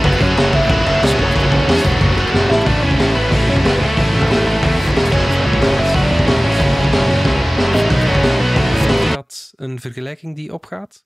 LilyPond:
<<
  \new Staff \with { instrumentName = "Lead electric guitar" } { \time 4/4 \key a \major \tempo 4 = 183 <b b'>8 <cis' cis''>4 <e' e''>4 <e' e''>8 <cis' cis''>8 <cis' cis''>8~ | <cis' cis''>4. r2 <e' e''>8 | <d' d''>8 <cis' cis''>4 <b b'>8 <a a'>8 <cis' cis''>8 <b b'>8 <a a'>8~ | <a a'>2~ <a a'>8 r4 <cis' cis''>8~ |
<cis' cis''>8 <cis' cis''>4 <e' e''>8 <fis' fis''>16 <d' d''>8. <cis' cis''>8 <cis' cis''>8~ | <cis' cis''>2~ <cis' cis''>8 r4 <dis' dis''>8~ | <dis' dis''>8 <cis' cis''>4 <b b'>8 <a a'>8 <cis' cis''>8 <b b'>8 <a a'>8 | }
  \new Staff \with { instrumentName = "Distorted electric guitar" } { \time 4/4 \key a \major <fis cis' fis' a'>8 <fis cis' fis' a'>8 <fis cis' fis' a'>8 <fis cis' fis' a'>8 <fis cis' fis' a'>8 <fis cis' fis' a'>8 <fis cis' fis' a'>8 <fis cis' fis' a'>8 | <fis cis' fis' a'>8 <fis cis' fis' a'>8 <fis cis' fis' a'>8 <fis cis' fis' a'>8 <fis cis' fis' a'>8 <fis cis' fis' a'>8 <fis cis' fis' a'>8 <a cis' e' a'>8 | <a, e a cis' e'>8 <a, e a cis' e'>8 <a, e a cis' e'>8 <a, e a cis' e'>8 <a, e a cis' e'>8 <a, e a cis' e'>8 <a, e a cis' e'>8 <a, e a cis' e'>8 | <a, e a cis' e'>8 <a, e a cis' e'>8 <a, e a cis' e'>8 <a, e a cis' e'>8 <a, e a cis' e'>8 <a, e a cis' e'>8 <a, e a cis' e'>8 <fis, cis fis a cis'>8 |
<fis, cis fis a cis'>8 <fis, cis fis a cis'>8 <fis, cis fis a cis'>8 <fis, cis fis a cis'>8 <fis, cis fis a cis'>8 <fis, cis fis a cis'>8 <fis, cis fis a cis'>8 <fis, cis fis a cis'>8 | <fis, cis fis a cis'>8 <fis, cis fis a cis'>8 <fis, cis fis a cis'>8 <fis, cis fis a cis'>8 <fis, cis fis a cis'>8 <fis, cis fis a cis'>8 <fis, cis fis a cis'>8 <fis, cis fis a cis'>8 | <b, fis b dis'>8 <b, fis b dis'>8 <b, fis b dis'>8 <b, fis b dis'>8 <b, fis b dis'>8 <b, fis b dis'>8 <b, fis b dis'>8 <b, fis b dis'>8 | }
  \new Staff \with { instrumentName = "Distorted electric guitar" } { \clef bass \time 4/4 \key a \major <fis, cis fis>4. <fis, cis fis>2~ <fis, cis fis>8 | <fis, cis fis>4. <fis, cis fis>2 r8 | <a, e a>8 <a, e a>8 <a, e a>8 <a, e a>8 <a, e a>8 <a, e a>8 <a, e a>8 <a, e a>8 | <a, e a>8 <a, e a>8 <e a>8 <a, e a>8 <a, e a>8 <a, e a>8 <a, e a>8 <fis, cis fis>8 |
<fis, cis fis>8 <fis, cis fis>8 <fis, cis fis>8 <fis, cis fis>8 <fis, cis fis>8 <fis, cis fis>8 <fis, cis fis>8 <fis, cis fis>8 | <fis, cis fis>8 <fis, cis fis>8 <fis, cis fis>8 <fis, cis fis>8 <fis, cis fis>8 <fis, cis fis>8 <fis, cis fis>8 <fis, cis fis>8 | <b, fis b>8 <b, fis b>8 <b, fis b>8 <b, fis b>8 <b, fis b>8 <b, fis b>8 <b, fis b>8 <b, fis b>8 | }
  \new Staff \with { instrumentName = "Picked electric bass" } { \clef bass \time 4/4 \key a \major fis,,8 fis,8 fis,,4 fis,,8 fis,,8 cis,8 fis,,8 | fis,,4 e,8 e,,8 fis,,4 fis,,8 a,,8 | a,,8 e,,8 a,,8 a,,8 a,,8 fis,8 fis,,8 cis,8 | a,,8 a,,8 a,,8 a,,8 e,8 fis,,8 e,,8 fis,,8 |
fis,,8 cis,8 fis,,8 fis,,8 fis,,8 e,8 e,,8 a,,8 | fis,,8 fis,,8 fis,,8 fis,,8 cis,8 e,,8 fis,,8 a,,8 | b,,8 fis,,8 b,,8 b,,8 b,,8 a,8 a,,8 dis,8 | }
  \new DrumStaff \with { instrumentName = "Drums" } \drummode { \time 4/4 <cymc bd>8 <cymc bd>8 <cymc sn>8 <cymc bd>8 <cymc bd>8 cymc8 <cymc sn>8 <cymc bd>8 | <cymc bd>8 <cymc bd>8 <cymc sn>8 <cymc bd>8 <cymc bd>8 cymc8 sn8 sn8 | <hho bd>8. bd16 <hho sn>4 <hho bd>8. bd16 <hho sn>4 | <hho bd>8. bd16 <hho sn>4 <hho bd>8. bd16 <hho sn>8 <cymc bd>8 |
r8. bd16 <hho sn>4 <hho bd>8. bd16 <hho sn>4 | <hho bd>8. bd16 <hho sn>4 <bd sn>4 sn8 sn8 | <cymc hho bd>8. bd16 <hho sn>4 <hho bd>8. bd16 <hho sn>4 | }
>>